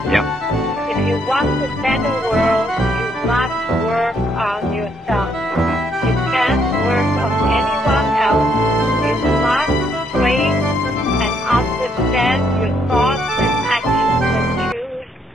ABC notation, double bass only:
X:1
M:4/4
L:1/8
Q:1/4=130
K:Em
V:1 name="Double bass" clef=bass
D,, z A,,, z G,,, z D,, G,,, | A,,, z E,,, z B,,, z B,,, z | E,, z B,,, z E,, z B,,, z | E,, z B,,, z C,, G,,,3 |
^C,, z C,, z D,, A,,,3 | D,, z D,, z C,, G,,,2 A,,, | B,,, z B,,, z B,,, F,,,3 | D,, z A,,, z A,,, E,,,3 |]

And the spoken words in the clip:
Yeah. If you want a better world, you must work on yourself. hmm You can't work on anyone else. You must train and understand your thoughts and Mhm. actions and choose